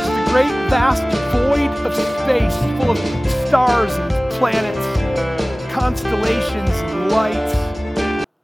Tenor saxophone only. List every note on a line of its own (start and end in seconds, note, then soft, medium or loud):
0.08 0.52 A4 loud
0.50 0.73 G4 loud
0.71 0.92 F4 loud
0.90 1.15 E4 loud
1.14 1.54 D4 loud
1.55 3.00 D4 medium
3.69 3.91 G4 medium
3.89 4.09 D4 medium
4.10 4.32 C4 medium
4.31 4.52 A3 medium
4.54 4.75 G#3 medium
4.76 4.98 G3 medium
4.96 5.17 D3 medium
5.17 5.60 E3 loud
6.05 6.28 G4 loud
6.26 6.51 D4 medium
6.49 6.72 C4 medium
6.70 6.94 A3 medium
6.93 7.16 G3 medium
7.15 7.34 F3 medium
7.34 7.75 D3 loud
7.98 8.24 G4 loud